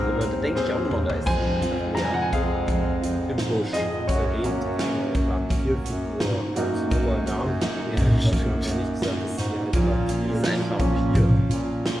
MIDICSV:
0, 0, Header, 1, 5, 480
1, 0, Start_track
1, 0, Tempo, 706048
1, 860, Time_signature, 4, 2, 24, 8
1, 8154, End_track
2, 0, Start_track
2, 0, Title_t, "Grand piano"
2, 0, Program_c, 0, 0
2, 0, Note_on_c, 0, 44, 62
2, 0, Note_on_c, 0, 60, 68
2, 0, Note_on_c, 0, 68, 60
2, 0, Note_on_c, 0, 70, 81
2, 41, Control_c, 0, 64, 127
2, 231, Note_off_c, 0, 60, 0
2, 235, Note_off_c, 0, 68, 0
2, 239, Note_off_c, 0, 70, 0
2, 375, Note_on_c, 0, 60, 64
2, 378, Note_on_c, 0, 68, 60
2, 386, Note_on_c, 0, 72, 65
2, 589, Note_off_c, 0, 44, 0
2, 717, Note_off_c, 0, 60, 0
2, 718, Note_off_c, 0, 68, 0
2, 722, Note_off_c, 0, 72, 0
2, 857, Note_on_c, 0, 80, 91
2, 866, Note_on_c, 0, 72, 69
2, 868, Control_c, 0, 64, 0
2, 971, Control_c, 0, 64, 127
2, 1308, Note_off_c, 0, 72, 0
2, 1324, Note_on_c, 0, 82, 80
2, 1345, Note_off_c, 0, 80, 0
2, 1386, Note_on_c, 0, 80, 73
2, 1390, Note_off_c, 0, 82, 0
2, 1452, Note_off_c, 0, 80, 0
2, 1453, Note_on_c, 0, 78, 77
2, 1508, Note_on_c, 0, 80, 80
2, 1517, Note_off_c, 0, 78, 0
2, 1575, Note_off_c, 0, 80, 0
2, 1584, Note_on_c, 0, 77, 89
2, 1588, Note_on_c, 0, 65, 47
2, 1590, Note_on_c, 0, 56, 48
2, 1595, Note_on_c, 0, 60, 52
2, 1595, Note_on_c, 0, 68, 69
2, 2520, Note_off_c, 0, 68, 0
2, 2537, Note_on_c, 0, 75, 78
2, 2554, Note_on_c, 0, 68, 57
2, 2571, Note_off_c, 0, 77, 0
2, 2757, Note_off_c, 0, 65, 0
2, 2758, Note_off_c, 0, 56, 0
2, 2760, Note_off_c, 0, 60, 0
2, 2771, Note_off_c, 0, 68, 0
2, 2771, Note_on_c, 0, 73, 68
2, 2786, Note_off_c, 0, 75, 0
2, 2786, Note_on_c, 0, 66, 53
2, 2790, Control_c, 0, 64, 0
2, 2897, Control_c, 0, 64, 127
2, 3025, Note_on_c, 0, 54, 49
2, 3028, Note_on_c, 0, 58, 49
2, 3032, Note_on_c, 0, 61, 58
2, 3342, Note_off_c, 0, 54, 0
2, 3343, Note_off_c, 0, 58, 0
2, 3345, Note_off_c, 0, 61, 0
2, 3708, Note_off_c, 0, 73, 0
2, 3716, Note_off_c, 0, 66, 0
2, 4463, Note_on_c, 0, 54, 54
2, 4466, Note_on_c, 0, 58, 51
2, 4469, Note_on_c, 0, 63, 57
2, 4470, Control_c, 0, 64, 0
2, 4594, Control_c, 0, 64, 127
2, 4781, Note_off_c, 0, 54, 0
2, 4783, Note_off_c, 0, 58, 0
2, 4784, Note_off_c, 0, 63, 0
2, 6629, Control_c, 0, 64, 0
2, 6757, Control_c, 0, 64, 127
2, 7336, Note_on_c, 0, 53, 54
2, 7342, Note_on_c, 0, 58, 49
2, 7347, Note_on_c, 0, 61, 63
2, 8031, Note_off_c, 0, 53, 0
2, 8034, Note_off_c, 0, 58, 0
2, 8036, Note_off_c, 0, 61, 0
2, 8154, End_track
3, 0, Start_track
3, 0, Title_t, "Steel-string acoustic guitar"
3, 0, Program_c, 1, 25
3, 855, Note_on_c, 1, 41, 69
3, 858, Note_on_c, 1, 48, 79
3, 860, Note_on_c, 1, 53, 77
3, 864, Note_on_c, 1, 56, 71
3, 865, Note_on_c, 1, 60, 77
3, 869, Note_on_c, 1, 65, 70
3, 1084, Note_off_c, 1, 65, 0
3, 1091, Note_off_c, 1, 56, 0
3, 1091, Note_off_c, 1, 60, 0
3, 1092, Note_on_c, 1, 65, 65
3, 1094, Note_off_c, 1, 53, 0
3, 1097, Note_off_c, 1, 41, 0
3, 1097, Note_off_c, 1, 48, 0
3, 1099, Note_on_c, 1, 60, 64
3, 1100, Note_on_c, 1, 56, 58
3, 1102, Note_on_c, 1, 53, 58
3, 1105, Note_on_c, 1, 48, 52
3, 1107, Note_on_c, 1, 41, 51
3, 1325, Note_off_c, 1, 41, 0
3, 1329, Note_off_c, 1, 48, 0
3, 1330, Note_off_c, 1, 53, 0
3, 1332, Note_off_c, 1, 56, 0
3, 1333, Note_on_c, 1, 41, 77
3, 1336, Note_off_c, 1, 60, 0
3, 1336, Note_off_c, 1, 65, 0
3, 1337, Note_on_c, 1, 48, 73
3, 1339, Note_on_c, 1, 53, 83
3, 1340, Note_on_c, 1, 56, 82
3, 1344, Note_on_c, 1, 60, 83
3, 1346, Note_on_c, 1, 65, 85
3, 1568, Note_off_c, 1, 65, 0
3, 1573, Note_off_c, 1, 60, 0
3, 1576, Note_on_c, 1, 65, 47
3, 1577, Note_off_c, 1, 41, 0
3, 1579, Note_off_c, 1, 48, 0
3, 1579, Note_off_c, 1, 53, 0
3, 1580, Note_off_c, 1, 56, 0
3, 1581, Note_on_c, 1, 60, 51
3, 1588, Note_on_c, 1, 56, 43
3, 1592, Note_on_c, 1, 53, 44
3, 1804, Note_off_c, 1, 53, 0
3, 1811, Note_off_c, 1, 56, 0
3, 1812, Note_on_c, 1, 53, 55
3, 1818, Note_off_c, 1, 60, 0
3, 1818, Note_off_c, 1, 65, 0
3, 1819, Note_on_c, 1, 56, 54
3, 1827, Note_on_c, 1, 60, 62
3, 1831, Note_on_c, 1, 65, 63
3, 2042, Note_off_c, 1, 65, 0
3, 2049, Note_off_c, 1, 60, 0
3, 2050, Note_on_c, 1, 65, 50
3, 2055, Note_off_c, 1, 56, 0
3, 2056, Note_off_c, 1, 53, 0
3, 2058, Note_on_c, 1, 60, 50
3, 2064, Note_on_c, 1, 56, 44
3, 2071, Note_on_c, 1, 53, 43
3, 2523, Note_off_c, 1, 65, 0
3, 2531, Note_off_c, 1, 60, 0
3, 2531, Note_on_c, 1, 65, 52
3, 2538, Note_off_c, 1, 56, 0
3, 2539, Note_on_c, 1, 60, 52
3, 2540, Note_off_c, 1, 53, 0
3, 2546, Note_on_c, 1, 56, 48
3, 2548, Note_on_c, 1, 53, 44
3, 2772, Note_on_c, 1, 42, 73
3, 2775, Note_off_c, 1, 53, 0
3, 2776, Note_off_c, 1, 65, 0
3, 2776, Note_on_c, 1, 49, 83
3, 2778, Note_off_c, 1, 56, 0
3, 2778, Note_on_c, 1, 54, 86
3, 2780, Note_off_c, 1, 60, 0
3, 2780, Note_on_c, 1, 58, 76
3, 2784, Note_on_c, 1, 61, 76
3, 2786, Note_on_c, 1, 66, 85
3, 3007, Note_off_c, 1, 66, 0
3, 3010, Note_off_c, 1, 61, 0
3, 3013, Note_off_c, 1, 54, 0
3, 3013, Note_off_c, 1, 58, 0
3, 3015, Note_on_c, 1, 66, 57
3, 3016, Note_off_c, 1, 42, 0
3, 3016, Note_off_c, 1, 49, 0
3, 3018, Note_on_c, 1, 61, 64
3, 3021, Note_on_c, 1, 54, 59
3, 3021, Note_on_c, 1, 58, 60
3, 3024, Note_on_c, 1, 49, 59
3, 3029, Note_on_c, 1, 42, 58
3, 3246, Note_off_c, 1, 42, 0
3, 3250, Note_off_c, 1, 49, 0
3, 3252, Note_off_c, 1, 54, 0
3, 3254, Note_off_c, 1, 58, 0
3, 3254, Note_on_c, 1, 42, 72
3, 3257, Note_off_c, 1, 61, 0
3, 3257, Note_off_c, 1, 66, 0
3, 3258, Note_on_c, 1, 49, 82
3, 3260, Note_on_c, 1, 54, 81
3, 3262, Note_on_c, 1, 58, 91
3, 3265, Note_on_c, 1, 61, 88
3, 3266, Note_on_c, 1, 66, 88
3, 3483, Note_off_c, 1, 66, 0
3, 3490, Note_off_c, 1, 61, 0
3, 3491, Note_on_c, 1, 66, 52
3, 3495, Note_off_c, 1, 58, 0
3, 3497, Note_off_c, 1, 42, 0
3, 3499, Note_off_c, 1, 49, 0
3, 3499, Note_on_c, 1, 61, 50
3, 3500, Note_off_c, 1, 54, 0
3, 3504, Note_on_c, 1, 58, 42
3, 3508, Note_on_c, 1, 54, 46
3, 3725, Note_off_c, 1, 54, 0
3, 3732, Note_off_c, 1, 58, 0
3, 3733, Note_on_c, 1, 54, 60
3, 3735, Note_off_c, 1, 66, 0
3, 3739, Note_off_c, 1, 61, 0
3, 3740, Note_on_c, 1, 58, 60
3, 3748, Note_on_c, 1, 61, 64
3, 3750, Note_on_c, 1, 66, 61
3, 3964, Note_off_c, 1, 66, 0
3, 3971, Note_off_c, 1, 61, 0
3, 3972, Note_on_c, 1, 66, 57
3, 3976, Note_off_c, 1, 54, 0
3, 3976, Note_off_c, 1, 58, 0
3, 3979, Note_on_c, 1, 61, 52
3, 3984, Note_on_c, 1, 58, 47
3, 3990, Note_on_c, 1, 54, 43
3, 4454, Note_off_c, 1, 66, 0
3, 4457, Note_on_c, 1, 66, 63
3, 4460, Note_off_c, 1, 61, 0
3, 4467, Note_on_c, 1, 63, 47
3, 4473, Note_off_c, 1, 58, 0
3, 4476, Note_on_c, 1, 58, 43
3, 4691, Note_off_c, 1, 54, 0
3, 4691, Note_off_c, 1, 58, 0
3, 4694, Note_on_c, 1, 54, 85
3, 4695, Note_off_c, 1, 63, 0
3, 4699, Note_off_c, 1, 66, 0
3, 4699, Note_on_c, 1, 58, 76
3, 4703, Note_on_c, 1, 63, 85
3, 4708, Note_on_c, 1, 66, 83
3, 4927, Note_off_c, 1, 66, 0
3, 4933, Note_off_c, 1, 63, 0
3, 4935, Note_off_c, 1, 58, 0
3, 4935, Note_on_c, 1, 66, 68
3, 4937, Note_off_c, 1, 54, 0
3, 4941, Note_on_c, 1, 63, 62
3, 4943, Note_on_c, 1, 58, 58
3, 4950, Note_on_c, 1, 54, 55
3, 5165, Note_off_c, 1, 54, 0
3, 5172, Note_off_c, 1, 58, 0
3, 5174, Note_on_c, 1, 54, 88
3, 5176, Note_off_c, 1, 63, 0
3, 5177, Note_off_c, 1, 66, 0
3, 5180, Note_on_c, 1, 58, 86
3, 5184, Note_on_c, 1, 63, 93
3, 5186, Note_on_c, 1, 66, 95
3, 5408, Note_off_c, 1, 66, 0
3, 5416, Note_on_c, 1, 66, 55
3, 5417, Note_off_c, 1, 54, 0
3, 5417, Note_off_c, 1, 63, 0
3, 5420, Note_off_c, 1, 58, 0
3, 5425, Note_on_c, 1, 63, 51
3, 5433, Note_on_c, 1, 58, 47
3, 5653, Note_off_c, 1, 58, 0
3, 5653, Note_on_c, 1, 54, 60
3, 5658, Note_off_c, 1, 66, 0
3, 5660, Note_off_c, 1, 63, 0
3, 5661, Note_on_c, 1, 58, 67
3, 5668, Note_on_c, 1, 63, 60
3, 5672, Note_on_c, 1, 66, 65
3, 5886, Note_off_c, 1, 66, 0
3, 5894, Note_on_c, 1, 66, 60
3, 5896, Note_off_c, 1, 63, 0
3, 5897, Note_off_c, 1, 54, 0
3, 5900, Note_off_c, 1, 58, 0
3, 5904, Note_on_c, 1, 63, 52
3, 5912, Note_on_c, 1, 58, 47
3, 6364, Note_off_c, 1, 66, 0
3, 6372, Note_on_c, 1, 66, 61
3, 6373, Note_off_c, 1, 63, 0
3, 6381, Note_on_c, 1, 63, 51
3, 6387, Note_off_c, 1, 58, 0
3, 6390, Note_on_c, 1, 58, 47
3, 6613, Note_off_c, 1, 58, 0
3, 6614, Note_on_c, 1, 46, 83
3, 6616, Note_off_c, 1, 66, 0
3, 6619, Note_on_c, 1, 53, 87
3, 6621, Note_off_c, 1, 63, 0
3, 6621, Note_on_c, 1, 58, 84
3, 6626, Note_on_c, 1, 61, 85
3, 6629, Note_on_c, 1, 65, 94
3, 6849, Note_off_c, 1, 65, 0
3, 6853, Note_off_c, 1, 61, 0
3, 6856, Note_off_c, 1, 58, 0
3, 6857, Note_off_c, 1, 46, 0
3, 6857, Note_on_c, 1, 65, 67
3, 6859, Note_off_c, 1, 53, 0
3, 6861, Note_on_c, 1, 61, 69
3, 6864, Note_on_c, 1, 58, 62
3, 6868, Note_on_c, 1, 53, 62
3, 6870, Note_on_c, 1, 46, 57
3, 7088, Note_off_c, 1, 46, 0
3, 7094, Note_off_c, 1, 53, 0
3, 7095, Note_off_c, 1, 58, 0
3, 7096, Note_on_c, 1, 46, 82
3, 7099, Note_off_c, 1, 65, 0
3, 7101, Note_off_c, 1, 61, 0
3, 7102, Note_on_c, 1, 53, 86
3, 7103, Note_on_c, 1, 58, 92
3, 7108, Note_on_c, 1, 61, 90
3, 7109, Note_on_c, 1, 65, 97
3, 7326, Note_off_c, 1, 65, 0
3, 7334, Note_on_c, 1, 65, 57
3, 7337, Note_off_c, 1, 61, 0
3, 7338, Note_off_c, 1, 46, 0
3, 7341, Note_off_c, 1, 53, 0
3, 7341, Note_off_c, 1, 58, 0
3, 7346, Note_on_c, 1, 61, 53
3, 7351, Note_on_c, 1, 58, 46
3, 7567, Note_off_c, 1, 58, 0
3, 7569, Note_on_c, 1, 53, 64
3, 7575, Note_off_c, 1, 61, 0
3, 7575, Note_on_c, 1, 58, 67
3, 7577, Note_off_c, 1, 65, 0
3, 7583, Note_on_c, 1, 61, 69
3, 7586, Note_on_c, 1, 65, 71
3, 7805, Note_off_c, 1, 65, 0
3, 7813, Note_on_c, 1, 65, 56
3, 7815, Note_off_c, 1, 53, 0
3, 7817, Note_off_c, 1, 61, 0
3, 7818, Note_off_c, 1, 58, 0
3, 7825, Note_on_c, 1, 61, 55
3, 7832, Note_on_c, 1, 58, 45
3, 8154, Note_off_c, 1, 58, 0
3, 8154, Note_off_c, 1, 61, 0
3, 8154, Note_off_c, 1, 65, 0
3, 8154, End_track
4, 0, Start_track
4, 0, Title_t, "Bass clarinet"
4, 0, Program_c, 2, 71
4, 0, Note_on_c, 2, 44, 94
4, 125, Note_off_c, 2, 44, 0
4, 142, Note_on_c, 2, 39, 76
4, 594, Note_off_c, 2, 39, 0
4, 622, Note_on_c, 2, 39, 76
4, 844, Note_off_c, 2, 39, 0
4, 864, Note_on_c, 2, 41, 91
4, 1197, Note_off_c, 2, 41, 0
4, 1218, Note_on_c, 2, 41, 81
4, 1554, Note_off_c, 2, 41, 0
4, 1582, Note_on_c, 2, 41, 86
4, 2034, Note_off_c, 2, 41, 0
4, 2061, Note_on_c, 2, 41, 76
4, 2284, Note_off_c, 2, 41, 0
4, 2298, Note_on_c, 2, 44, 75
4, 2522, Note_off_c, 2, 44, 0
4, 2537, Note_on_c, 2, 41, 69
4, 2762, Note_off_c, 2, 41, 0
4, 2781, Note_on_c, 2, 42, 93
4, 3115, Note_off_c, 2, 42, 0
4, 3140, Note_on_c, 2, 42, 92
4, 3475, Note_off_c, 2, 42, 0
4, 3500, Note_on_c, 2, 42, 88
4, 3776, Note_off_c, 2, 42, 0
4, 3981, Note_on_c, 2, 42, 86
4, 4204, Note_off_c, 2, 42, 0
4, 4224, Note_on_c, 2, 44, 90
4, 4445, Note_off_c, 2, 44, 0
4, 4463, Note_on_c, 2, 42, 87
4, 5034, Note_off_c, 2, 42, 0
4, 5061, Note_on_c, 2, 42, 99
4, 5395, Note_off_c, 2, 42, 0
4, 5420, Note_on_c, 2, 42, 95
4, 5873, Note_off_c, 2, 42, 0
4, 5903, Note_on_c, 2, 42, 91
4, 6125, Note_off_c, 2, 42, 0
4, 6140, Note_on_c, 2, 42, 85
4, 6363, Note_off_c, 2, 42, 0
4, 6380, Note_on_c, 2, 44, 86
4, 6603, Note_off_c, 2, 44, 0
4, 6619, Note_on_c, 2, 46, 102
4, 6954, Note_off_c, 2, 46, 0
4, 6983, Note_on_c, 2, 46, 92
4, 7317, Note_off_c, 2, 46, 0
4, 7337, Note_on_c, 2, 46, 96
4, 7614, Note_off_c, 2, 46, 0
4, 7824, Note_on_c, 2, 46, 93
4, 8045, Note_off_c, 2, 46, 0
4, 8063, Note_on_c, 2, 46, 83
4, 8154, Note_off_c, 2, 46, 0
4, 8154, End_track
5, 0, Start_track
5, 0, Title_t, "Drums"
5, 141, Note_on_c, 9, 42, 65
5, 209, Note_off_c, 9, 42, 0
5, 379, Note_on_c, 9, 38, 43
5, 447, Note_off_c, 9, 38, 0
5, 620, Note_on_c, 9, 45, 69
5, 688, Note_off_c, 9, 45, 0
5, 745, Note_on_c, 9, 43, 75
5, 813, Note_off_c, 9, 43, 0
5, 862, Note_on_c, 9, 36, 98
5, 862, Note_on_c, 9, 49, 77
5, 930, Note_off_c, 9, 36, 0
5, 930, Note_off_c, 9, 49, 0
5, 1102, Note_on_c, 9, 42, 53
5, 1170, Note_off_c, 9, 42, 0
5, 1338, Note_on_c, 9, 42, 77
5, 1340, Note_on_c, 9, 38, 93
5, 1406, Note_off_c, 9, 42, 0
5, 1408, Note_off_c, 9, 38, 0
5, 1581, Note_on_c, 9, 42, 61
5, 1582, Note_on_c, 9, 36, 73
5, 1649, Note_off_c, 9, 42, 0
5, 1650, Note_off_c, 9, 36, 0
5, 1822, Note_on_c, 9, 36, 84
5, 1823, Note_on_c, 9, 42, 71
5, 1890, Note_off_c, 9, 36, 0
5, 1891, Note_off_c, 9, 42, 0
5, 2062, Note_on_c, 9, 42, 65
5, 2130, Note_off_c, 9, 42, 0
5, 2298, Note_on_c, 9, 38, 95
5, 2304, Note_on_c, 9, 42, 74
5, 2366, Note_off_c, 9, 38, 0
5, 2372, Note_off_c, 9, 42, 0
5, 2541, Note_on_c, 9, 38, 31
5, 2541, Note_on_c, 9, 42, 61
5, 2609, Note_off_c, 9, 38, 0
5, 2609, Note_off_c, 9, 42, 0
5, 2779, Note_on_c, 9, 42, 72
5, 2780, Note_on_c, 9, 36, 90
5, 2847, Note_off_c, 9, 42, 0
5, 2848, Note_off_c, 9, 36, 0
5, 3018, Note_on_c, 9, 42, 56
5, 3086, Note_off_c, 9, 42, 0
5, 3256, Note_on_c, 9, 42, 78
5, 3259, Note_on_c, 9, 38, 85
5, 3324, Note_off_c, 9, 42, 0
5, 3327, Note_off_c, 9, 38, 0
5, 3498, Note_on_c, 9, 42, 58
5, 3500, Note_on_c, 9, 36, 81
5, 3566, Note_off_c, 9, 42, 0
5, 3568, Note_off_c, 9, 36, 0
5, 3741, Note_on_c, 9, 42, 73
5, 3742, Note_on_c, 9, 36, 86
5, 3809, Note_off_c, 9, 42, 0
5, 3810, Note_off_c, 9, 36, 0
5, 3981, Note_on_c, 9, 42, 66
5, 4049, Note_off_c, 9, 42, 0
5, 4217, Note_on_c, 9, 38, 106
5, 4223, Note_on_c, 9, 42, 84
5, 4285, Note_off_c, 9, 38, 0
5, 4291, Note_off_c, 9, 42, 0
5, 4460, Note_on_c, 9, 42, 65
5, 4528, Note_off_c, 9, 42, 0
5, 4699, Note_on_c, 9, 42, 76
5, 4701, Note_on_c, 9, 36, 97
5, 4767, Note_off_c, 9, 42, 0
5, 4769, Note_off_c, 9, 36, 0
5, 4942, Note_on_c, 9, 42, 59
5, 5010, Note_off_c, 9, 42, 0
5, 5175, Note_on_c, 9, 42, 78
5, 5178, Note_on_c, 9, 38, 93
5, 5243, Note_off_c, 9, 42, 0
5, 5246, Note_off_c, 9, 38, 0
5, 5420, Note_on_c, 9, 36, 86
5, 5420, Note_on_c, 9, 42, 61
5, 5488, Note_off_c, 9, 36, 0
5, 5488, Note_off_c, 9, 42, 0
5, 5661, Note_on_c, 9, 36, 88
5, 5661, Note_on_c, 9, 42, 77
5, 5729, Note_off_c, 9, 36, 0
5, 5729, Note_off_c, 9, 42, 0
5, 5897, Note_on_c, 9, 42, 70
5, 5965, Note_off_c, 9, 42, 0
5, 6133, Note_on_c, 9, 38, 101
5, 6139, Note_on_c, 9, 42, 83
5, 6201, Note_off_c, 9, 38, 0
5, 6207, Note_off_c, 9, 42, 0
5, 6378, Note_on_c, 9, 38, 34
5, 6378, Note_on_c, 9, 42, 65
5, 6445, Note_off_c, 9, 38, 0
5, 6446, Note_off_c, 9, 42, 0
5, 6614, Note_on_c, 9, 42, 78
5, 6618, Note_on_c, 9, 36, 102
5, 6682, Note_off_c, 9, 42, 0
5, 6686, Note_off_c, 9, 36, 0
5, 6857, Note_on_c, 9, 42, 59
5, 6925, Note_off_c, 9, 42, 0
5, 7094, Note_on_c, 9, 42, 85
5, 7096, Note_on_c, 9, 38, 103
5, 7162, Note_off_c, 9, 42, 0
5, 7164, Note_off_c, 9, 38, 0
5, 7338, Note_on_c, 9, 42, 65
5, 7340, Note_on_c, 9, 36, 83
5, 7406, Note_off_c, 9, 42, 0
5, 7408, Note_off_c, 9, 36, 0
5, 7582, Note_on_c, 9, 36, 93
5, 7582, Note_on_c, 9, 42, 75
5, 7650, Note_off_c, 9, 36, 0
5, 7650, Note_off_c, 9, 42, 0
5, 7822, Note_on_c, 9, 42, 74
5, 7890, Note_off_c, 9, 42, 0
5, 8060, Note_on_c, 9, 38, 106
5, 8066, Note_on_c, 9, 42, 85
5, 8128, Note_off_c, 9, 38, 0
5, 8134, Note_off_c, 9, 42, 0
5, 8154, End_track
0, 0, End_of_file